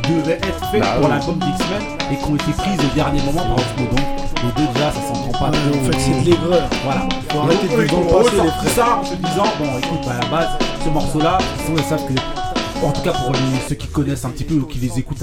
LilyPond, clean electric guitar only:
\new Staff \with { instrumentName = "Clean electric guitar" } { \time 5/4 \key d \lydian \tempo 4 = 153 cis'4 e'8 fis'8 d'8 cis'4 fis'8 e'8 d'8 | cis'4 e'8 fis'8 e'8 cis'4 fis'8 e'8 d'8 | cis'4 e'8 fis'8 e'8 cis'4 fis'8 e'8 d'8 | c'4 e'8 fis'8 d'8 c'4 fis'8 e'8 d'8 |
cis'4 e'8 fis'8 d'8 cis'4 fis'8 e'8 d'8 | cis'4 e'8 fis'8 e'8 cis'4 fis'8 e'8 d'8 | cis'4 e'8 fis'8 e'8 cis'4 fis'8 e'8 d'8 | }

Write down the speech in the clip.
devaient être faites bah pour l'album d'X-Men et qui ont été prises au dernier moment par Oxmo. Donc les deux déjà ça s'entend pas ouais, trop. En fait, c'est de l'aigreur. Voilà. Faut et arrêter donc, eux, de nous ça en se disant bon, écoute, à la base, ce morceau là, parce qu'ils sont, ils savent que, en tout cas pour les, ceux qui connaissent un petit peu ou qui les écoutent